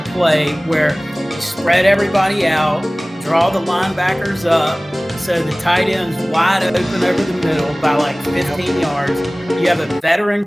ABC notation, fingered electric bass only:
X:1
M:4/4
L:1/8
Q:"Swing" 1/4=143
K:Bbm
V:1 name="Fingered electric bass" clef=bass
B,,,2 F,,2 D,,2 A,,, =G,,, | G,,,2 D,,2 C,,2 B,,,2 | C,,2 =G,,,2 =A,,,2 G,,, _G,,, | F,,,2 =A,,,2 C,,2 C,, _C,, |
B,,,2 F,,2 E,, D,, C,, =G,,, | G,,,2 D,,2 B,,,2 =A,,, D,, |]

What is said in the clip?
play where you spread everybody out, draw the linebackers up so the tight end's wide open over the middle by like 15 yards. You have a veteran